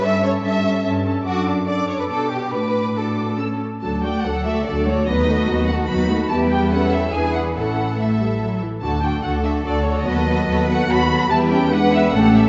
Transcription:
<<
  \new Staff \with { instrumentName = "Violin section" } { \time 3/4 \key d \major \tempo 4 = 144 a''8 a''8 a''8 a''8 a''8 a''8 | d'''4 d'''4 d'''4 | d'''4 d'''4 e'''8 r8 | a''8 g''8 fis''8 e''8 d''8 cis''8 |
dis''4. fis''8 b''4 | a''8 g''8 fis''8 e''8 gis''8 fis''8 | fis''4 e''4. r8 | a''8 g''8 fis''8 e''8 d''8 cis''8 |
dis''4. fis''8 b''4 | a''8 g''8 fis''8 e''8 fis''8 e''8 | }
  \new Staff \with { instrumentName = "Violin section" } { \time 3/4 \key d \major << { e''8 cis''8 e''4 r4 | fis'8 d'8 d''8 cis''16 b'16 a'8 g'8 | b'4 a'4. r8 | a'8 d''8 a'8 d''8 a'8 d''8 |
b'8 a'8 b'8 a'8 b'8 a'8 | b'2 b'4 | a'4 a'4. r8 | a'8 a'8 a'8 a'8 a'8 a'8 |
a'8 a'8 a'8 a'8 a'8 a'8 | b'4 b'4 a'4 | } \\ { r2. | r2. | r2. | a'8 fis'8 a'8 fis'8 a'8 fis'8 |
dis'8 fis'8 dis'8 fis'8 dis'8 fis'8 | e'2 e'4 | e'4 e'4. r8 | fis'8 fis'8 fis'8 fis'8 fis'8 fis'8 |
fis'8 fis'8 fis'8 fis'8 fis'8 fis'8 | e'4 e'8 e'8 g'4 | } >> }
  \new Staff \with { instrumentName = "Cello section" } { \time 3/4 \key d \major g,4 g,4 g,4 | fis,2 b,4 | a,2~ a,8 r8 | r4 a'2 |
b'4 fis'2 | g'4 a'4 gis'4 | a'2~ a'8 r8 | r4 a'2 |
b'4 b'4 fis'4 | g'4 b'4 a'4 | }
  \new Staff \with { instrumentName = "Viola section" } { \time 3/4 \key d \major << { a'8 a'8 a'8 a'8 a'8 a'8 | a'4 a'4 g'4 | fis'4 fis'4 a'8 r8 | d'8 fis'8 d'8 fis'8 d'8 fis'8 |
b8 dis'8 b8 dis'8 b8 dis'8 | b4 cis'4 d'4 | cis'4 a8 g8 fis8 e8 | d'8 d'8 d'8 d'8 d'8 d'8 |
b8 b8 b8 b8 b8 b8 | b8 cis'8 d'4 cis'4 | } \\ { cis'8 cis'8 cis'8 cis'8 cis'8 cis'8 | d'4 d'4 d'4 | d'4 d'4 cis'8 r8 | fis8 a8 fis8 a8 fis8 a8 |
fis8 a8 fis8 a8 fis8 a8 | g2 e4 | e4 r2 | d8 d8 d8 d8 d8 d8 |
fis8 fis8 fis8 fis8 fis8 fis8 | g4 gis4 a4 | } >> }
  \new Staff \with { instrumentName = "Double bass section" } { \clef bass \time 3/4 \key d \major r2. | r2. | r2. | d,4 d,4 d,4 |
dis,4 dis,4 dis,4 | e,2 e,4 | a,,2~ a,,8 r8 | d,4 d,4 d,4 |
dis,4 dis,4 dis,4 | e,2 a,,4 | }
>>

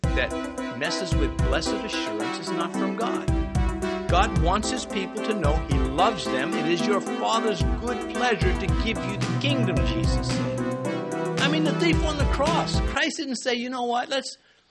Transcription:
<<
  \new Staff \with { instrumentName = "Soft synth lead" } { \time 4/4 \key c \lydian \tempo 4 = 111 r1 | r1 | r1 | r1 |
r4. e''8 c''4. c''8 | b'2 r2 | }
  \new Staff \with { instrumentName = "Synth pluck" } { \time 4/4 \key c \lydian c'8 e'16 d'16 c'8 d'16 e'16 e'8 fis'16 e'16 g'8 e'16 e'16 | d'8 e'16 d'16 c'8 d'16 e'16 e'8 fis'16 e'16 g'8 e'16 e'16 | c'8 e'16 d'16 c'8 d'16 e'16 e'8 fis'16 e'16 g'8 e'16 e'16 | d'8 e'16 d'16 c'8 d'16 e'16 e'8 fis'16 e'16 g'8 e'16 e'16 |
c'8 d'16 e'16 c'16 c'16 e'16 fis'16 e'16 e'8 fis'8 g'16 e'8 | d'8 e'16 fis'16 d'16 d'16 e'16 fis'16 e'16 e'8 fis'8 g'16 e'8 | }
  \new Staff \with { instrumentName = "Analog synth pad" } { \time 4/4 \key c \lydian r1 | r1 | r1 | r1 |
<b, c g d' e'>1 | <e e' fis' g' b'>2.~ <e e' fis' g' b'>8 <a c'>8 | }
  \new Staff \with { instrumentName = "Analog polysynth" } { \time 4/4 \key c \lydian <c' e' b'>16 r16 <c' e' b'>16 r16 <c' e' b'>16 r16 <c' e' b'>16 r16 <c' e' b'>16 r16 <c' e' b'>16 r16 <c' e' b'>16 r16 <c' e' b'>16 r16 | <g e' fis'>16 r16 <g e' fis'>16 r16 <g e' a'>16 r16 <g e' fis'>16 r16 <g e' g'>16 r16 <g e' fis'>16 r16 <g e' fis'>16 r16 <a c' g'>8~ | <a c' g'>8 <a c' g'>16 r16 <a c' g'>16 r16 <a c' g'>16 r16 <a c' g'>16 r16 <a c' g'>16 r16 <a c' g'>16 r16 <a c' g'>16 r16 | <a b g'>16 r16 <a b g'>16 r16 <a b g'>16 r16 <a b g'>16 r16 <a b g'>16 r16 <a b g'>16 r16 <a b g'>16 r16 <a b g'>16 r16 |
<b c' e'>16 r16 <b c' e'>16 r16 <b c' g'>16 r16 <b c' e'>16 r16 <b c' e'>16 r16 <b c' fis'>16 r16 <b c' d'>16 r16 <b c' fis'>16 r16 | <g e' fis'>16 r16 <g e' fis'>16 r16 <g e' fis'>16 r16 <g e' a'>16 r16 <g e' g'>16 r16 <g e' a'>16 r16 <g e' a'>16 r16 <a c' g'>8 | }
  \new DrumStaff \with { instrumentName = "Drums" } \drummode { \time 4/4 <hh bd>8 hh16 hh16 hh8 hh16 hh16 <hh bd>8 <hh bd>16 hh16 hh8 hh16 hh16 | hh8 hh16 hh16 hh8 hh16 hh16 <hh bd>8 <hh bd>16 hh16 hh8 <hh bd>16 hh16 | <hh bd>8 hh16 hh16 hh8 hh16 hh16 <hh bd>8 <hh bd>16 hh16 hh8 hh16 hh16 | hh8 hh16 hh16 hh8 hh16 hh16 <hh bd>8 hh16 hh16 hh8 <hh bd>16 hh16 |
<hh bd>8 hh16 hh16 <hh sn>8 hh16 hh16 <hh bd>8 <hh bd>16 hh16 <hh sn>8 hh16 hh16 | hh8 hh16 hh16 <hh sn>8 hh16 hh16 <hh bd>8 <hh bd>16 hh16 <hh sn>8 <hh bd>16 hh16 | }
>>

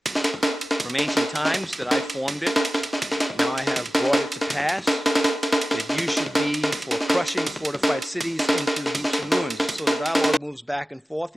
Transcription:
\new DrumStaff \with { instrumentName = "Drums" } \drummode { \time 4/4 \tempo 4 = 162 <bd cymr>16 sn16 <cymr sn>16 bd16 <cymr sn>8 cymr16 sn16 <bd cymr>16 cymr16 <cymr sn>16 sn16 <cymr sn>8 cymr16 sn16 | <bd cymr>16 bd16 cymr16 bd16 <cymr sn>8 cymr8 <bd cymr>8 <cymr sn>16 sn16 cymr16 sn16 cymr16 sn16 | <bd cymr>16 sn16 <cymr sn>16 bd16 <cymr sn>8 cymr16 sn16 <bd cymr>16 cymr16 <cymr sn>16 sn16 <cymr sn>8 cymr16 sn16 | <bd cymr>16 bd16 cymr16 bd16 <cymr sn>8 <cymr sn>16 <cymr sn>16 <cymr sn>8 <cymr sn>16 sn16 cymr16 sn16 cymr16 sn16 |
<bd cymr>16 sn16 <cymr sn>16 bd16 <cymr sn>8 cymr16 sn16 <bd cymr>16 cymr16 <cymr sn>16 sn16 <cymr sn>8 cymr16 sn16 | <bd cymr>16 bd16 cymr16 bd16 <cymr sn>8 cymr8 <bd cymr>8 <cymr sn>16 sn16 cymr16 sn16 cymr16 sn16 | <bd cymr>16 sn16 <cymr sn>16 bd16 <cymr sn>8 cymr16 sn16 <bd cymr>16 cymr16 <cymr sn>8 cymr16 <cymr sn>16 <cymr sn>16 <cymr sn>16 | }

